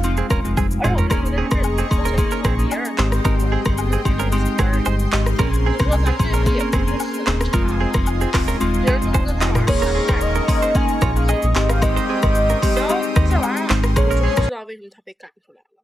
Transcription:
Already playing: F1 F5
0.03 G#3 C4 D#4 F4, high agogo, shaker
0.17 C4 G#4, shaker
0.30 D#1 C#4 A#4, kick, cross-stick, high agogo, shaker
0.44 F1 G#3 C4 D#4 F4, shaker
0.57 F1 C4 G#4, kick, high tom, low woodblock, shaker
0.71 shaker
0.84 F1 G#3 C4 D#4 F4 G#4, mid tom, high agogo, shaker
0.98 C#4 A#4, floor tom, shaker
1.10 D#1 A#3 C#4 D#4 G#4 A#4 D#5 A#5 C#6, kick, cross-stick, high agogo, shaker
1.26 shaker
1.38 C4 G#4
1.51 F1, kick, cross-stick, high agogo, shaker
1.64 low woodblock, shaker
1.78 C4 G#4, shaker
1.91 D#1 A#3 C#4 D#4 G#4, kick, high agogo, shaker
2.05 C#4 A#4, shaker
2.17 A#3 C#4 D#4 G#4, kick, high agogo, shaker
2.31 C#4 A#4, shaker
2.44 A#1 C4 G#4, kick, cross-stick, high agogo, shaker
2.58 A#3 C#4 D#4 G#4, shaker
2.71 low woodblock, shaker
2.85 shaker
2.98 G#1 G#3 C4 D#4 G4 C5 D#5 G5 C6, clap, high agogo
3.12 cross-stick, shaker
3.25 G#1 G#3 C4 D#4 G4 A#4, kick, cross-stick, high agogo, shaker
3.40 shaker
3.52 C4 G#4
3.65 G1, kick, cross-stick, high agogo, shaker
3.78 low woodblock, shaker
3.92 C4 G#4, shaker
4.05 G1 G#3 C4 D#4 G4, kick, high agogo, shaker
4.20 C#4 A#4, shaker
4.32 G#3 C4 D#4 G4, high agogo, shaker
4.45 shaker
4.58 G#1 C4 G#4, kick, cross-stick, high agogo, shaker
4.72 G#3 C4 D#4 G4, shaker
4.86 G1 D#4 C5, low woodblock, shaker
4.99 shaker
5.12 G#1 G#3 C4 D#4 G4 D#5, clap, high agogo
5.26 cross-stick, shaker
5.39 A#1 A#3 C4 C#4 G#4 A#4 C5 G#5, kick, cross-stick, high agogo, shaker
5.54 shaker
5.66 C4 G#4
5.79 C2, kick, cross-stick, high agogo, shaker
5.92 low woodblock, shaker
6.06 C4 G#4, shaker
6.19 A#1 A#3 C4 C#4 G#4, kick, high agogo, shaker
6.34 C#4 A#4, shaker
6.46 A#3 C4 C#4 G#4, kick, high agogo, shaker
6.59 C#4 A#4, shaker
6.73 F1 C4 G#4, kick, cross-stick, high agogo, shaker
6.87 A#3 C4 C#4 G#4, shaker
7.00 low woodblock, shaker
7.14 shaker
7.26 D#1 A#3 C4 C#4 D#4 G#4 C5, clap, high agogo
7.41 cross-stick, shaker
7.53 F1 G#3 C4 D#4 F4 A#4 D#5, kick, cross-stick, high agogo, shaker
7.68 shaker
7.81 C4 G#4
7.94 F1, kick, cross-stick, high agogo, shaker
8.06 low woodblock, shaker
8.21 C4 G#4, shaker
8.34 D#1 G#3 C4 D#4 F4, kick, cross-stick, clap, open hi-hat, high agogo
8.48 C#4 A#4, shaker
8.60 D#1 G#3 C4 D#4 F4, high agogo, shaker
8.74 shaker
8.87 C4 G#4, kick, cross-stick, high agogo, shaker
9.01 F1 G#3 C4 D#4 F4, shaker
9.14 D#1 D#4 C5, kick, low woodblock, shaker
9.28 shaker
9.41 F1 G#3 C4 D#4 F4 G4 D#5, clap, high agogo, shaker
9.55 cross-stick, mid tom, shaker
9.67 D#1 D#3 G#3 A#3 C#4 D#4 G#4 A#4 C#5 D#5 A#5 C#6, kick, cross-stick, crash, high agogo, shaker
9.82 C#4 A#4, shaker
9.95 C4 G#4
10.08 D#1, kick, cross-stick, high agogo, shaker
10.21 D#5, shaker
10.35 C#4 A#4, shaker
10.48 A#3 C#4 D#4 G#4, kick, open hi-hat, high agogo, shaker
10.62 D#4 C5, shaker
10.75 A#3 C#4 D#4 G#4 G#5, kick, high agogo, shaker
10.88 shaker
11.01 A#1 F4 C#5, kick, cross-stick, high agogo, shaker
11.15 A#3 C#4 D#4 G#4 F5, shaker
11.29 G#4 D#5, low woodblock, shaker
11.42 A#1, shaker
11.55 G#1 D#3 G3 G#3 C4 D#4 G4 G5 C6 D#6, clap, high agogo
11.69 F5, cross-stick, shaker
11.82 G#3 C4 D#4 G4 D#5, kick, cross-stick, high agogo, shaker
11.96 D#4 C5, shaker
12.09 C4 G#4
12.22 G#1 D#5, kick, cross-stick, high agogo, shaker
12.35 shaker
12.50 C#4 A#4, shaker
12.62 G#3 C4 D#4 G4, kick, open hi-hat, high agogo, shaker
12.77 D#4 C5, shaker
12.89 G#3 C4 D#4 G4, high agogo, shaker
13.03 shaker
13.16 D#2 G4 D#5, kick, cross-stick, high agogo, shaker
13.30 G#3 C4 D#4 G4, shaker
13.43 low woodblock, shaker
13.57 shaker
13.69 G#1 G#3 C4 D#4 G4 C5, clap, high agogo
13.84 cross-stick, shaker
13.96 A#1 F3 G#3 A#3 C#4 G#4 A#4 C#5 G#5 C#6, kick, cross-stick, high agogo, shaker
14.11 C#4 A#4, shaker
14.23 C4 G#4
14.37 A#1, kick, cross-stick, high agogo, shaker

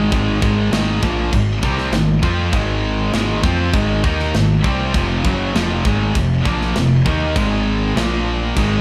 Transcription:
Already playing: G#2 D#3 G#3
0.11 G#1 G#2 D#3 G#3, kick, crash
0.42 G#1 G#2 D#3 G#3, kick
0.72 G#1 G#2 D#3 G#3, snare, crash
1.03 A#1 A#2 F3 A#3, kick
1.33 G#1 G#2 D#3, kick, crash
1.63 C2 C3 G3 C4, kick
1.78 snare
1.92 G#1 G#2 D#3, snare, crash
2.22 F2 F3 C4 F4, kick
2.52 G#1 G#2 D#3 G#3, kick, crash
3.12 G#1 G#2 D#3 G#3, snare, crash
3.42 F2 F3 C4 F4, kick
3.72 G#1 G#2 D#3 G#3, kick, crash
4.02 D#2 D#3 A#3 D#4, kick
4.20 snare
4.33 G#1 G#2 D#3, snare, crash
4.63 C2 C3 G3 C4, kick
4.93 F1 F2 C3 F3, kick, crash
5.24 F#1 F#2 C#3 F#3, kick
5.54 F1 F2 C3 F3, snare, crash
5.84 G#1 G#2 D#3 G#3, kick
6.13 F1 F2 C3, kick, crash
6.44 A#1 A#2 F3 A#3, kick
6.61 snare
6.74 F1 F2 C3, snare, crash
7.05 D#2 D#3 A#3 D#4, kick
7.36 G#1 G#2 D#3 G#3, kick, crash
7.95 A#1 A#2 F3 A#3, snare, crash
8.57 G#1 G#2 D#3 G#3, kick, crash

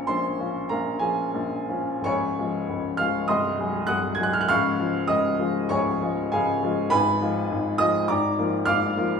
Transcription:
Already playing: A#1 A#2 F3 C#4 F4 C#5 A#5 C#6
0.07 A#1 A#2 C5 C6
0.39 F3 C#4 F4
0.69 A#1 A#2 A#4 F5 A#5
0.99 F3 C#4 F4 G#4 G#5
1.34 A#1 A#2
1.69 F3 C#4 F4
2.01 C#1 C#6
2.05 C#2 C#5 G#5
2.39 F3 G#3 F4
2.69 C#1 C#2
2.97 F3 G#3 F4 F5 F6
3.28 C1 C2 D#5 C6 D#6
3.59 F#3 G#3 G#4
3.87 C1 C2 F#5 D#6 F#6
4.15 G#6
4.20 F#3 G#3 G#4 F#6
4.33 F6
4.41 F#6
4.49 C#1 C#2 F5 C#6 F6
4.79 F3 G#3 F4
5.08 C#1 C#2 D#5 D#6
5.39 F3 G#3 F4
5.69 C#1 C#2 C#5 G#5 C#6
6.02 F3 G#3 F4
6.32 C#1 C#2 G#4 F5 G#5
6.63 F3 G#3 F4
6.90 G#1 G#2 B4 G#5 B5
7.21 F3 G#3 F4
7.51 G#1 G#2
7.78 F3 G#3 F4 D#5 D#6
8.08 G#1 G#2 D5 A#5 D6
8.39 F3 A#3 F4
8.65 G#1 G#2 F5 D6 F6
8.97 F3 A#3 F4

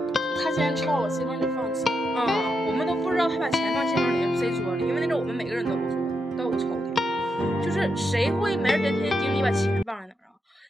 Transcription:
Already playing: F3 D4 F4 G4 A4 C5, downlifter
0.14 D4 C5
0.35 F4
0.56 E3 C4 E4 A4
0.78 C4
0.99 E4
1.20 C4
1.41 C4 E4 C5
1.62 E4
1.83 C4 A#4
2.05 E4
2.26 E3 C4 E4 A4
2.47 C4
2.68 E4
2.89 C4
3.10 C4 E4 A4
3.32 E4
3.52 C4 E4
3.74 E4
3.95 C3 F3 C4 F4 G4
4.17 C4
4.38 F4
4.59 C4
4.80 C4 F4 G4 A#4
5.02 F4
5.24 C4
5.45 F4
5.65 F3 C4 F4 G4
5.88 C4
6.09 F4
6.31 C4
6.52 C4 F4 G4
6.75 F4
6.96 C4 A#4
7.18 F4
7.39 G2 D3 A#3 F4 G4
7.62 A#3
7.83 D4
8.04 G2 A#3
8.25 A#3 F4 G4
8.48 D4
8.69 A#3 A4
8.91 D4
9.11 G2 A#3 F4 G4
9.33 A#3
9.55 D4
9.76 A#3

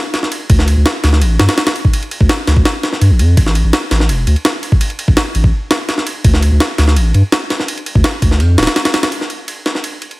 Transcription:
0.14 snare, ride
0.23 snare
0.32 ride
0.50 D2, kick, ride
0.59 snare
0.68 ride
0.77 D2
0.86 snare, ride
1.04 D2, snare, ride
1.13 snare
1.22 A1, ride
1.39 G2, snare, ride
1.49 snare, ride
1.58 snare, ride
1.67 snare, ride
1.76 ride
1.85 kick
1.93 ride
2.03 ride
2.11 ride
2.21 D2, kick
2.29 snare, ride
2.47 D2, snare, ride
2.57 kick
2.65 snare, ride
2.83 snare, ride
2.93 snare
3.01 G2, ride
3.10 A1
3.19 F2, ride
3.37 A1, kick, ride
3.46 snare
3.55 ride
3.64 A1
3.73 snare, ride
3.91 A1, snare, ride
4.00 snare
4.09 E1, ride
4.27 D2, ride
4.36 ride
4.45 snare, ride
4.63 ride
4.72 kick
4.81 ride
4.90 ride
4.99 ride
5.08 A1, kick
5.17 snare, ride
5.35 A1, ride
5.44 kick
5.71 snare, ride
5.89 snare, ride
5.98 snare
6.07 ride
6.24 D2, kick, ride
6.34 snare
6.42 ride
6.52 D2
6.60 snare, ride
6.78 D2, snare, ride
6.88 snare
6.96 A1, ride
7.14 G2, ride
7.32 snare, ride
7.50 snare, ride
7.60 snare
7.68 ride
7.78 ride
7.86 ride
7.95 D2, kick
8.04 snare, ride
8.22 D2, kick, ride
8.31 snare
8.40 F2, ride
8.58 D1, snare, ride
8.63 snare, ride
8.67 snare, ride
8.76 snare, ride
8.85 snare, ride
8.94 snare, ride
9.03 snare, ride
9.12 ride
9.21 snare
9.30 ride
9.48 ride
9.66 snare, ride
9.75 snare
9.84 ride
10.02 ride
10.11 ride

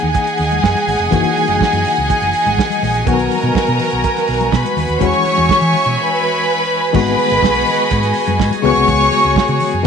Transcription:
Already playing: E3 A#3 D#4 G#4 D#5 F#5 G#5
0.00 D#2, closed hi-hat
0.14 kick, closed hi-hat, muted conga
0.27 closed hi-hat
0.38 D#2, open hi-hat
0.51 closed hi-hat, high conga
0.63 F#2, kick, snare
0.75 closed hi-hat, muted conga, high conga
0.88 G#1, open hi-hat, high conga, low conga
0.99 F1, closed hi-hat
1.11 F#1 E3 A#3 D#4 F#4, kick, closed hi-hat, low conga
1.24 closed hi-hat, muted conga
1.36 open hi-hat, high conga
1.48 F#1, closed hi-hat, high conga
1.61 muted fingered electric bass stroke, kick, snare, muted conga
1.73 F#2, closed hi-hat, muted conga
1.85 open hi-hat, low conga
1.96 C#2, closed hi-hat
2.10 kick, closed hi-hat, muted conga
2.22 F#1, closed hi-hat, muted conga
2.33 open hi-hat
2.46 G#1, closed hi-hat, high conga
2.58 kick, snare
2.70 closed hi-hat, high conga
2.83 A#1, open hi-hat, high conga, low conga
2.94 closed hi-hat
3.05 B1 D#3 F#3 B3 F#4 A#4 A#5, kick, closed hi-hat, muted conga, low conga
3.19 closed hi-hat, muted conga
3.31 open hi-hat, high conga
3.42 B2, closed hi-hat, high conga
3.55 muted fingered electric bass stroke, kick, snare
3.67 B2, closed hi-hat, muted conga
3.79 open hi-hat, low conga
3.90 B1, closed hi-hat
4.04 kick, closed hi-hat
4.16 snare, closed hi-hat, muted conga
4.27 B1, open hi-hat
4.41 closed hi-hat, high conga
4.52 B2 B4 B5, kick, snare, muted conga
4.65 closed hi-hat, muted conga, high conga
4.77 D#2, open hi-hat, high conga, low conga
4.88 D#2, closed hi-hat
4.99 E2 E3 G#3 C#4 F#4 C#5 E5 G#5 C#6, kick, closed hi-hat, muted conga, low conga
5.13 closed hi-hat, muted conga
5.25 open hi-hat, high conga
5.37 E2, closed hi-hat, high conga
5.49 muted fingered electric bass stroke, kick, snare, muted conga
5.61 E3, closed hi-hat
5.73 open hi-hat, low conga
5.84 B2, closed hi-hat
5.98 B4 B5
6.93 G#1 D#3 G#3 B3 F#4 G#4 B4 D#5 G#5 B5, kick, crash, muted conga, low conga
7.07 closed hi-hat
7.18 open hi-hat, high conga
7.30 G#1, closed hi-hat, high conga
7.42 B1, kick, snare
7.54 closed hi-hat, muted conga
7.66 open hi-hat, low conga
7.77 closed hi-hat
7.91 G#2, kick, closed hi-hat
8.03 snare, closed hi-hat, muted conga
8.14 open hi-hat
8.27 F#2, closed hi-hat, high conga
8.40 G#2, kick, snare
8.51 closed hi-hat, muted conga, high conga
8.62 C#2 C#3 G#3 B3 F#4 C#5 C#6, open hi-hat, high conga, low conga
8.75 C2, closed hi-hat
8.88 C#2, kick, closed hi-hat, low conga
9.01 closed hi-hat
9.12 open hi-hat, high conga
9.24 C#2, closed hi-hat, high conga
9.36 muted fingered electric bass stroke, kick, snare, muted conga
9.48 C#3, closed hi-hat, muted conga
9.60 open hi-hat, low conga
9.71 F#2, closed hi-hat
9.83 D#3 D#5

